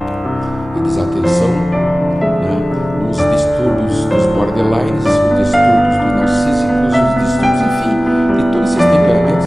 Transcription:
0.00 1.20 C2 medium
0.00 1.20 G2 soft
0.00 0.70 C5 medium
0.25 1.21 C3 soft
0.76 1.23 E3 soft
1.24 3.14 F2 medium
1.24 1.74 C5 medium
1.50 1.97 D3 soft
1.72 2.69 C3 soft
1.72 2.23 D5 medium
1.99 2.46 D3 soft
2.21 3.15 G#3 soft
2.21 3.21 E5 medium
2.47 2.93 D3 soft
2.71 3.17 C3 soft
2.94 3.17 D3 soft
3.18 5.04 D2 medium
3.18 4.16 D5 medium
3.43 3.88 D3 soft
3.66 4.58 A2 soft
3.89 4.34 D3 soft
4.11 5.04 F#3 soft
4.11 4.79 C5 medium
4.35 4.82 D3 soft
4.60 5.05 A2 medium
4.83 5.06 D3 soft
5.05 6.89 G2 medium
5.05 5.54 D5 medium
5.31 5.75 B3 soft
5.53 6.45 D3 soft
5.53 6.90 F5 loud
5.77 6.20 B3 soft
5.99 6.90 D4 soft
6.21 6.67 B3 medium
6.46 6.92 D3 medium
6.69 6.92 B3 soft
6.92 8.75 C3 medium
6.92 7.37 E5 medium
7.16 7.59 B3 medium
7.38 8.27 G3 soft
7.43 8.30 G5 loud
7.60 8.05 B3 medium
7.84 8.75 E4 medium
8.06 8.53 B3 medium
8.29 8.76 G3 medium
8.55 8.78 B3 soft
8.77 9.45 F2 medium
8.77 9.45 D5 medium
9.01 9.45 G#3 soft
9.24 9.45 C3 medium

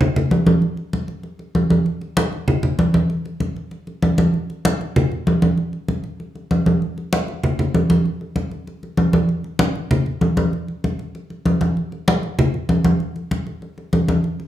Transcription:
0.01 high conga soft
0.01 low conga loud
0.16 high conga soft
0.16 low conga medium
0.31 high conga medium
0.47 high conga medium
0.62 high conga soft
0.77 high conga soft
0.93 high conga medium
1.08 high conga soft
1.23 high conga soft
1.39 high conga soft
1.55 high conga medium
1.70 high conga medium
1.86 high conga soft
2.01 high conga soft
2.17 high conga medium
2.32 high conga soft
2.48 high conga soft
2.48 low conga medium
2.63 high conga soft
2.63 low conga medium
2.79 high conga medium
2.94 high conga medium
3.10 high conga soft
3.25 high conga soft
3.40 high conga medium
3.56 high conga soft
3.71 high conga soft
3.87 high conga soft
4.02 high conga medium
4.18 high conga medium
4.34 high conga soft
4.50 high conga soft
4.65 high conga medium
4.81 high conga soft
4.96 high conga soft
4.96 low conga loud
5.12 high conga soft
5.27 high conga medium
5.42 high conga medium
5.57 high conga soft
5.73 high conga soft
5.88 high conga medium
6.04 high conga soft
6.20 high conga soft
6.35 high conga soft
6.51 high conga medium
6.66 high conga medium
6.82 high conga soft
6.98 high conga soft
7.13 high conga loud
7.28 high conga soft
7.44 high conga soft
7.44 low conga medium
7.59 high conga soft
7.59 low conga medium
7.74 high conga medium
7.90 high conga medium
8.06 high conga soft
8.21 high conga soft
8.36 high conga medium
8.51 high conga soft
8.67 high conga soft
8.83 high conga soft
8.97 high conga medium
9.13 high conga medium
9.29 high conga soft
9.44 high conga soft
9.59 high conga loud
9.75 high conga soft
9.91 high conga soft
9.91 low conga loud
10.06 high conga soft
10.21 high conga medium
10.37 high conga medium
10.53 high conga soft
10.68 high conga soft
10.84 high conga medium
10.99 high conga soft
11.15 high conga soft
11.30 high conga soft
11.46 high conga medium
11.61 high conga medium
11.77 high conga soft
11.92 high conga soft
12.08 high conga loud
12.23 high conga soft
12.39 high conga soft
12.39 low conga medium
12.54 high conga soft
12.69 high conga medium
12.85 high conga loud
13.00 high conga soft
13.16 high conga soft
13.31 high conga medium
13.47 high conga soft
13.62 high conga soft
13.78 high conga soft
13.93 high conga medium
14.08 high conga medium
14.24 high conga soft
14.40 high conga soft

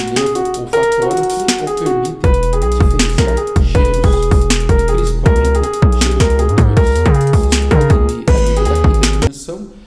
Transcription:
0.00 0.13 F#4 medium
0.08 closed hi-hat medium
0.16 0.33 G#4 medium
0.16 finger snap medium
0.16 snare medium
0.16 closed hi-hat medium
0.26 closed hi-hat medium
0.35 0.52 F#4 medium
0.35 closed hi-hat medium
0.45 closed hi-hat soft
0.54 closed hi-hat medium
0.73 1.00 A#4 loud
0.73 closed hi-hat medium
0.83 closed hi-hat medium
0.92 closed hi-hat medium
1.02 1.09 F#4 medium
1.02 closed hi-hat medium
1.10 1.64 F#4 medium
1.10 closed hi-hat medium
1.17 closed hi-hat medium
1.23 closed hi-hat medium
1.30 open hi-hat medium
1.40 closed hi-hat medium
1.48 finger snap medium
1.48 snare loud
1.48 closed hi-hat medium
1.58 closed hi-hat medium
1.67 1.84 G#4 medium
1.67 closed hi-hat medium
1.77 closed hi-hat medium
1.86 2.03 F#4 medium
1.86 closed hi-hat medium
2.05 closed hi-hat medium
2.24 2.63 E1 loud
2.24 2.51 B4 loud
2.24 kick loud
2.24 closed hi-hat medium
2.34 closed hi-hat medium
2.43 closed hi-hat medium
2.53 2.60 G#4 medium
2.53 closed hi-hat medium
2.62 2.80 B1 loud
2.62 3.15 G#4 medium
2.62 closed hi-hat medium
2.72 closed hi-hat medium
2.80 3.17 E1 loud
2.80 kick loud
2.91 closed hi-hat medium
2.99 finger snap medium
2.99 snare loud
2.99 closed hi-hat medium
3.09 closed hi-hat medium
3.18 3.36 B1 loud
3.18 3.35 A#4 medium
3.18 finger snap medium
3.18 kick medium
3.18 snare medium
3.18 closed hi-hat medium
3.28 closed hi-hat medium
3.37 3.54 G#4 medium
3.37 closed hi-hat medium
3.47 closed hi-hat soft
3.56 3.74 E1 loud
3.56 kick loud
3.56 closed hi-hat medium
3.75 4.03 E1 loud
3.75 4.02 B4 loud
3.75 kick loud
3.75 closed hi-hat medium
3.85 closed hi-hat medium
3.94 closed hi-hat medium
4.03 4.30 E1 loud
4.03 4.11 G#4 medium
4.03 kick loud
4.03 closed hi-hat medium
4.13 4.66 G#4 medium
4.13 closed hi-hat medium
4.23 closed hi-hat medium
4.31 4.68 E1 loud
4.31 kick loud
4.31 open hi-hat medium
4.41 closed hi-hat medium
4.50 finger snap medium
4.50 snare loud
4.50 closed hi-hat medium
4.60 closed hi-hat medium
4.69 5.24 E1 loud
4.69 4.86 A#4 medium
4.69 kick medium
4.69 closed hi-hat medium
4.79 closed hi-hat medium
4.88 5.05 G#4 medium
4.88 closed hi-hat medium
4.98 closed hi-hat soft
5.07 closed hi-hat medium
5.25 5.62 C#2 loud
5.25 5.53 A#4 loud
5.25 kick loud
5.25 closed hi-hat medium
5.36 closed hi-hat medium
5.45 closed hi-hat medium
5.55 5.62 G#4 medium
5.55 closed hi-hat medium
5.63 6.17 G#4 medium
5.63 closed hi-hat medium
5.74 closed hi-hat medium
5.82 6.19 B1 loud
5.82 kick loud
5.92 closed hi-hat medium
6.01 finger snap medium
6.01 snare loud
6.01 closed hi-hat medium
6.11 closed hi-hat medium
6.20 6.50 C#2 loud
6.20 6.37 A#4 medium
6.20 finger snap medium
6.20 kick medium
6.20 snare medium
6.20 closed hi-hat medium
6.30 closed hi-hat medium
6.39 6.56 G#4 medium
6.39 closed hi-hat medium
6.49 6.57 G#2 loud
6.49 closed hi-hat soft
6.58 6.76 G#2 loud
6.58 kick loud
6.58 closed hi-hat medium
6.77 6.97 C#2 loud
6.77 7.04 A#4 loud
6.77 kick loud
6.77 closed hi-hat medium
6.87 closed hi-hat medium
6.96 7.05 E2 loud
6.96 closed hi-hat medium
7.05 7.32 C#3 loud
7.05 7.13 G#4 medium
7.05 kick medium
7.05 closed hi-hat medium
7.14 7.68 G#4 medium
7.14 closed hi-hat medium
7.21 closed hi-hat medium
7.27 closed hi-hat medium
7.33 7.70 C#2 loud
7.33 kick loud
7.33 open hi-hat medium
7.43 closed hi-hat medium
7.52 finger snap medium
7.52 snare loud
7.52 closed hi-hat medium
7.62 closed hi-hat medium
7.71 7.89 C#3 loud
7.71 7.88 A#4 medium
7.71 kick medium
7.71 closed hi-hat medium
7.81 closed hi-hat medium
7.90 8.08 C#2 loud
7.90 8.06 G#4 medium
7.90 kick loud
7.90 closed hi-hat medium
8.09 closed hi-hat medium
8.28 8.67 G#1 loud
8.28 8.55 B4 loud
8.28 kick loud
8.28 closed hi-hat medium
8.28 crash loud
8.38 closed hi-hat medium
8.47 closed hi-hat medium
8.56 8.64 G#4 medium
8.56 closed hi-hat medium
8.65 8.83 D#2 loud
8.65 9.19 G#4 medium
8.65 closed hi-hat medium
8.75 closed hi-hat medium
8.84 9.20 G#1 loud
8.84 kick loud
8.94 closed hi-hat medium
9.03 finger snap loud
9.03 snare loud
9.03 closed hi-hat medium
9.13 closed hi-hat medium
9.22 9.27 D#2 loud
9.22 9.27 A#4 medium
9.22 finger snap medium
9.22 kick medium
9.22 snare medium
9.22 closed hi-hat medium

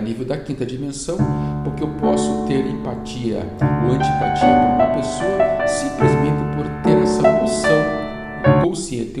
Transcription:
1.19 3.58 D2 soft
2.02 3.58 A3 soft
2.02 3.58 D4 soft
2.02 3.59 F#4 soft
3.61 5.98 D2 soft
4.00 4.19 G5 soft
4.21 4.40 F#5 soft
4.41 5.99 B3 soft
4.41 5.99 D4 soft
4.41 5.99 C#5 soft
4.41 4.78 F#5 medium
4.79 5.17 E5 soft
5.20 5.39 D5 soft
5.40 5.59 E5 soft
5.59 5.99 D5 soft
6.00 8.42 D2 soft
6.00 7.22 A4 soft
6.84 7.64 F#3 soft
6.84 7.64 A3 soft
6.84 7.64 D4 soft
7.24 7.67 E5 medium
7.64 8.47 D5 medium
8.44 8.64 D2 soft
8.44 8.64 C#5 medium

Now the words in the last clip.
nível da quinta dimensão, porque eu posso ter empatia ou antipatia por uma pessoa simplesmente por ter essa noção consciente